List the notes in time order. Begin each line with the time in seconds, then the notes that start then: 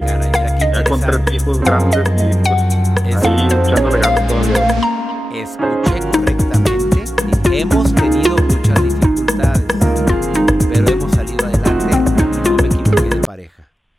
Already playing: C#2 D#4 F4 G#4 A#4 F5
0.08 shaker
0.22 shaker
0.34 F5, cross-stick, shaker
0.48 shaker
0.60 D#5, shaker
0.74 shaker
0.86 cross-stick, shaker
1.01 shaker
1.12 shaker
1.27 cross-stick, shaker
1.39 shaker
1.53 shaker
1.62 F#2 F3 C4, riser, shaker
1.66 G#4 A#4 F5
1.80 shaker
1.92 D#5, shaker
2.05 cross-stick, shaker
2.18 shaker
2.32 shaker
2.44 F#5, shaker
2.58 shaker
2.70 shaker
2.85 shaker
2.97 cross-stick, shaker
3.11 shaker
3.22 F2 C4 D#4 F#4 A4 F5, shaker
3.38 shaker
3.50 C5, shaker
3.64 shaker
3.72 A#1 C#4 D#4, shaker
3.77 G#4 A#4 C#5
3.86 C5
3.91 shaker
4.03 F5, shaker
4.16 cross-stick, shaker
4.29 shaker
4.43 shaker
4.55 F5, cross-stick, shaker
4.69 cross-stick, shaker
4.83 A#5
5.59 C#4 D#4 G#4 C5
5.83 G#1 C#4 F5, kick, low conga, shaker
5.88 F4 F#4 A#4
6.01 shaker
6.12 D#4, high conga, shaker
6.27 G#1, cross-stick, shaker
6.39 kick, shaker
6.54 mid tom, high conga, shaker
6.65 G#1 F#4, low conga, shaker
6.80 high conga, shaker
6.92 A#1, kick, shaker
7.06 shaker
7.18 cross-stick, high conga, shaker
7.33 G#1, mid tom, shaker
7.44 F#1 F4, kick, shaker
7.59 high conga, shaker
7.71 A#1 C#4, low conga, shaker
7.85 G#1, high conga, shaker
7.94 C#2 A#3 D#4, kick, low conga, shaker
7.99 D#4 F4 G#4
8.12 shaker
8.23 F4, high conga, shaker
8.37 C#2, cross-stick, shaker
8.50 kick, shaker
8.64 mid tom, high conga, shaker
8.76 C#2 F4, cross-stick, low conga, shaker
8.90 high conga, shaker
9.02 G#1 D#4, kick, shaker
9.17 shaker
9.28 cross-stick, high conga, shaker
9.43 A#1, mid tom, shaker
9.55 kick, shaker
9.69 cross-stick, high conga, shaker
9.80 C#2 A#3 D#4 F4 A#4, low conga, shaker
9.96 high conga, shaker
10.04 F#1 A#3 C4, kick, low conga, shaker
10.09 F4 G#4 F5
10.22 shaker
10.33 D#4, high conga, shaker
10.48 F#1, cross-stick, shaker
10.60 kick, shaker
10.75 mid tom, high conga, shaker
10.87 F#1 F#4, low conga, shaker
11.00 high conga, shaker
11.13 G#1, kick, shaker
11.27 shaker
11.39 cross-stick, high conga, shaker
11.54 F#1, mid tom, shaker
11.64 F1 A3 C4 D#4 F4 F#4, kick, shaker
11.80 high conga, shaker
11.92 A1 C4, low conga, shaker
12.06 G#1, high conga, shaker
12.15 A#1 G#3 C4, kick, low conga, shaker
12.19 C#4 D#4
12.33 shaker
12.44 F4, high conga, shaker
12.58 A#1, cross-stick, shaker
12.71 kick, shaker
12.85 mid tom, high conga, shaker
12.93 G#4
12.97 A#1 F4, cross-stick, low conga, shaker
13.11 cross-stick, high conga, shaker